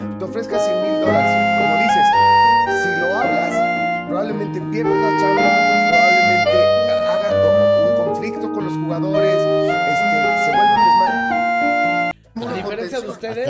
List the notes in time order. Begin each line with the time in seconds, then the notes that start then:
Already playing: G#2
0.27 C4
0.51 G#4 D#5
0.81 D#4
1.04 G#2 F3 G#3 C4 G#4 F5
1.36 G#3
1.59 G#4
1.89 C4 G#5
2.12 G2 A#5
2.44 A#3
2.66 G4 G5
2.98 C4
3.10 D4
3.21 A#2 F3 A#3 D4 F4 F5
3.51 A#3 F5
3.77 F4
4.07 D4
4.30 D#3
4.61 D#4
4.83 G4 A#4
5.14 G4
5.37 A#2 F3 G#3 D4 G#4 F5
5.69 G#3
5.91 A#2 F5
6.22 G#2
6.46 G2 D#5
6.76 A#3
6.99 F2 D#5
7.28 G2 D5
7.52 G#2
7.83 A#3
8.06 G#4
8.36 D#4
8.60 D#3
8.91 D#4
9.14 G4 D#5
9.45 G4
9.68 F2 F5
10.00 G#3
10.24 G#4
10.53 C4 G#5
10.76 A#2 A#5
11.07 A#3 G5
11.30 F4 F5
11.61 D4
11.84 F3